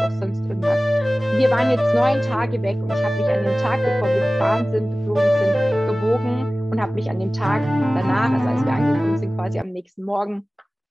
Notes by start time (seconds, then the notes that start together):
Already playing: A2
0.63 D5
1.02 C5
1.19 C5
1.57 E5
1.76 D5 E5
1.81 D5
2.13 C5
2.36 A2
2.89 D4 D5 E5
2.94 D5
3.27 C4 C5
3.45 C4 C5
3.83 B3 B4
4.03 C4 C5
4.21 D4 D5
4.40 E4 E5
5.15 D4 D5
5.35 D4
5.54 C4 C5
5.72 A3 A4
6.86 A2
7.44 D3 D4
7.58 E3 D4
7.63 D3
7.82 C3 C4
8.01 C3 C4
8.09 D4
8.15 C4
8.20 C3
8.38 B2 B3
8.56 C3 C4
8.61 D4
8.67 C3 C4
8.76 D3 D4
8.94 E3 E4
9.00 E4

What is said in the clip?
auch sonst irgendwas. Wir waren jetzt neun Tage weg und ich habe mich an dem Tag, bevor wir gefahren sind, geflogen sind, gewogen und habe mich an dem Tag danach, also als wir angekommen sind, quasi am nächsten Morgen